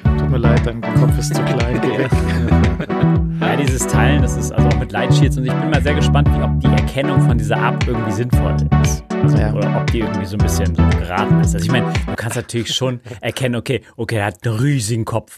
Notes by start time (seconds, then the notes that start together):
0.05 D2 F#3 A3 D4 F#4, kick
0.44 D2 F#3 A3 D4 E4
0.57 finger snap, kick
0.83 F#3 A3 D4 E4 E5
0.96 D3
1.09 F#5, kick
1.34 F#3 A3 D4 E4 G5
1.60 A5, finger snap, kick
1.73 F#3 A3 D4 F#4
1.86 B5
2.12 E2 G3 B3 E4 F#4, kick
2.51 E2 G3 B3 E4 F#4
2.64 finger snap, kick
2.89 G3 B3 E4 F#4
3.03 E3
3.16 kick
3.41 G3 B3 E4 A4
3.67 finger snap, kick
3.80 G3 B3 E4 F#4
3.93 D2 F#3 B3 D4 F#4
4.19 kick
4.58 D2 F#3 B3 D4 F#4
4.71 finger snap, kick
4.96 F#3 B3 D4 F#4
5.10 D3
5.23 kick
5.48 F#3 B3 D4 E4
5.74 E2, finger snap, kick
5.87 F#3 B3 D4 F#4, finger snap
6.00 D2
6.26 D2 F#3 A3 D4 F#4, kick
6.64 D2 F#3 A3 D4 F#4
6.78 finger snap, kick
7.03 F#3 A3 D4 F#4
7.16 D3
7.29 kick
7.55 F#3 A3 D4 F#4
7.81 finger snap, kick
7.94 F#3 A3 D4 F#4
8.33 D2 F#3 A3 D4 F#4, kick, closed hi-hat
8.59 closed hi-hat
8.71 D2 F#3 A3 D4 F#4
8.85 finger snap, kick, closed hi-hat
9.10 F#3 A3 D4 F#4, closed hi-hat
9.23 D3
9.36 kick, closed hi-hat
9.62 F#3 A3 D4 F#4, closed hi-hat
9.88 finger snap, kick, closed hi-hat
10.01 F#3 A3 D4 A4
10.14 closed hi-hat
10.39 E2 G3 B3 E4 F#4, kick, closed hi-hat
10.66 closed hi-hat
10.78 E2 G3 B3 E4 A4
10.91 finger snap, kick, closed hi-hat
11.17 G3 B3 E4 F#4, closed hi-hat
11.30 E3
11.43 kick, closed hi-hat
11.69 G3 B3 E4 F#4, closed hi-hat
11.95 finger snap, kick, closed hi-hat
12.07 G3 B3 E4 F#4